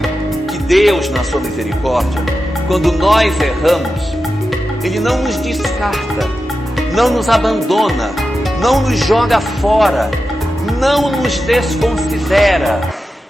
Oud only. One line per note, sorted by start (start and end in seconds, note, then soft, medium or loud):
0.04 0.46 D#4 medium
2.84 3.40 D#4 loud
3.40 3.68 F#4 loud
3.68 4.77 E4 medium
5.09 5.59 D#4 loud
5.59 5.65 G#4 medium
5.66 5.93 F#4 loud
5.93 6.20 G#4 loud
6.21 6.77 F#4 loud
6.78 7.19 D#4 medium
7.34 7.89 D#4 medium
7.89 8.17 F#4 medium
8.18 8.43 G#4 medium
8.46 8.97 F#4 loud
9.02 9.43 D#4 medium
11.81 12.38 D#4 loud
12.38 12.90 F#4 loud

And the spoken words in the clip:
Que Deus, na sua misericórdia, quando nós erramos, Ele não nos descarta, não nos abandona, não nos joga fora, não nos desconsidera.